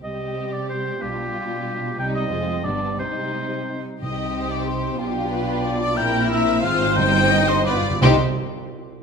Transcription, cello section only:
\new Staff \with { instrumentName = "Cello section" } { \clef bass \time 3/4 \key c \minor \tempo 4 = 181 c2. | b,2. | c4 f,4 g,4 | c2~ c8 r8 |
c2. | b,2. | bes,2 aes,4 | g,2~ g,8 r8 |
c8 r2 r8 | }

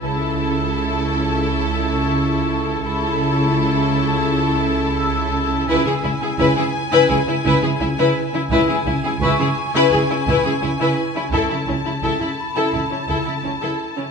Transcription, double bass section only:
\new Staff \with { instrumentName = "Double bass section" } { \clef bass \time 4/4 \key a \lydian \tempo 4 = 85 cis,1 | cis,1 | cis,16 r16 cis,16 r16 cis,16 r8. cis,16 r16 cis,16 r16 cis,16 r8. | cis,16 r16 cis,16 r16 cis,16 r8. cis,16 r16 cis,16 r16 cis,16 r8. |
cis,16 r16 cis,16 r16 cis,16 r8. cis,16 r16 cis,16 r16 cis,16 r8. | }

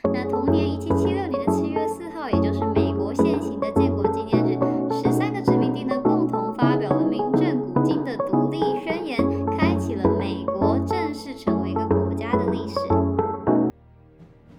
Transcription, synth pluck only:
\new Staff \with { instrumentName = "Synth pluck" } { \time 4/4 \key fis \dorian \tempo 4 = 105 <fis, a cis' e' gis'>8. <fis, a cis' e' gis'>16 r8 <fis, a cis' e' gis'>16 r8. <fis, a cis' e' gis'>16 r4 r16 | <fis, a cis' e' gis'>8. <fis, a cis' e' gis'>16 r8 <fis, a cis' e' gis'>16 r8. <fis, a cis' e' gis'>16 r8. <b, a cis' dis' fis'>8 | <b, a cis' dis' fis'>8. <b, a cis' dis' fis'>16 r8 <b, a cis' dis' fis'>16 r8. <b, a cis' dis' fis'>16 r8. <cis b dis' e' gis'>8 | <cis b dis' e' gis'>8. <cis b dis' e' gis'>16 r8 <cis b dis' e' gis'>16 r8. <cis b dis' e' gis'>16 r4 r16 |
<fis, a cis' e' gis'>8. <fis, a cis' e' gis'>16 r8 <fis, a cis' e' gis'>16 r8. <fis, a cis' e' gis'>16 r4 r16 | <fis, a cis' e' gis'>8. <fis, a cis' e' gis'>16 r8 <fis, a cis' e' gis'>16 r8. <fis, a cis' e' gis'>16 r8. <b, a cis' dis' fis'>8 | }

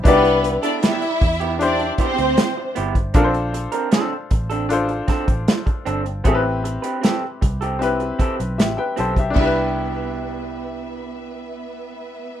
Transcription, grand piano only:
\new Staff \with { instrumentName = "Grand piano" } { \time 4/4 \key c \major \tempo 4 = 77 << { r1 | r1 | r2. <g' e''>16 <b' g''>16 <c'' a''>16 <g' e''>16~ | <g' e''>16 r2. r8. | } \\ { <d' e' g' d''>4. r8 <d' e' g' c''>4. r8 | <d' f' a' bes' c''>4. r8 <d' f' a' c''>4. r8 | <c' e' g' a' b'>4. r8 <c' e' g' b'>4. r8 | <d' e' g' b'>1 | } >> }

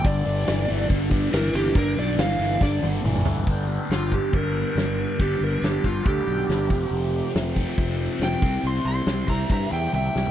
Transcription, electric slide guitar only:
\new Staff \with { instrumentName = "Electric slide guitar" } { \time 4/4 \key g \mixolydian \tempo 4 = 139 d''2 r4 bes'8 g'8 | bes'8 d''8 f''4 d''8 r4. | r4 f'8 g'8 bes'2 | g'8 bes'8 g'8 f'8 g'2~ |
g'4 r2 g''4 | c'''8 c'''4 bes''8 bes''8 g''8 g''4 | }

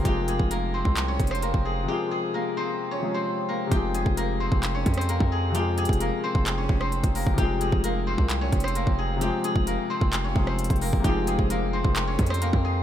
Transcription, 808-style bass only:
\new Staff \with { instrumentName = "808-style bass" } { \clef bass \time 4/4 \key f \minor \tempo 4 = 131 f,,8. f,,4 c,8. f,,8. f,,8. | r1 | f,,8. f,,4 f,,8. f,8. f,8.~ | f,8. f,,8 r8 f,,8. f,,8. f,,8 f,,16 |
f,,8. f,,4 c,8. f,,8. f,,8.~ | f,,16 r8 f,,8 r8 f,,8. f,,8. f,,8 f,,16 | f,,8. f,,4 f,,8. f,8. f,8. | }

